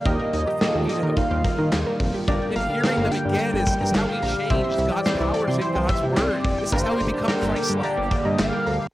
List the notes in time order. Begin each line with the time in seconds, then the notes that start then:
Already playing: A#3
0.06 D#2 D#3 G3 A#3 D#4 F4 G4 A#4 D#5, kick, closed hi-hat
0.20 A#4
0.33 D#2 D#4, closed hi-hat
0.48 G4
0.61 A#3 D#4 G4 A4 A#4 D#5, snare, closed hi-hat
0.75 D#2 D#4
0.89 G4 D#5, closed hi-hat
1.03 D#3 A#4
1.17 D#4 F5, kick, closed hi-hat
1.31 D#2 G4
1.45 A#4, kick, closed hi-hat
1.58 D#3 D#4
1.72 D#2 G4, snare, clap, closed hi-hat
1.86 A#4
2.00 F1, kick, open hi-hat
2.14 G4
2.28 G1 D3 A#3 D4 G4 A#4 D5, kick, closed hi-hat
2.42 G5
2.56 G1 F5 A#5, closed hi-hat
2.70 D4
2.83 A#3 D4 G4 A#4 G5, snare, closed hi-hat
2.97 G1 A#5
3.11 D4 G5, closed hi-hat
3.25 G2
3.39 A#5, closed hi-hat
3.53 G1 D4
3.67 G5, kick, closed hi-hat
3.81 G2 A#5
3.94 G1 F5, snare, clap, closed hi-hat
4.09 G5
4.22 A#1 A#5, open hi-hat
4.50 C2 E3 C4 E4 G4 C5 E5 G5, kick, closed hi-hat
4.64 C6
4.78 C2 E4, closed hi-hat
4.92 D5 G5
5.06 C4 E4 G4 C5 C6, snare, closed hi-hat
5.20 C2 E4
5.34 D5 G5, closed hi-hat
5.47 C3 C6
5.61 E4 C5, closed hi-hat
5.75 C2 G5
5.89 E5 C6, kick, closed hi-hat
6.03 C3 E4
6.17 C2 D5 G5, snare, clap, closed hi-hat
6.31 C6
6.44 F1, kick, open hi-hat
6.58 G5
6.72 G1 D3 G3 A#3 D4 G4 A#4 C5, kick, closed hi-hat
6.86 G5
7.00 G1 A#5, closed hi-hat
7.14 D4
7.28 A#3 D4 G4 A#4 G5, snare, closed hi-hat
7.42 G1 A#5
7.55 D4, closed hi-hat
7.70 G2
7.83 D5 A#5, closed hi-hat
7.97 G1 D4
8.11 G5, kick, closed hi-hat
8.25 G2 D#5 A#5
8.39 G1 F5, snare, clap, closed hi-hat
8.53 G5
8.66 D2 A#5, open hi-hat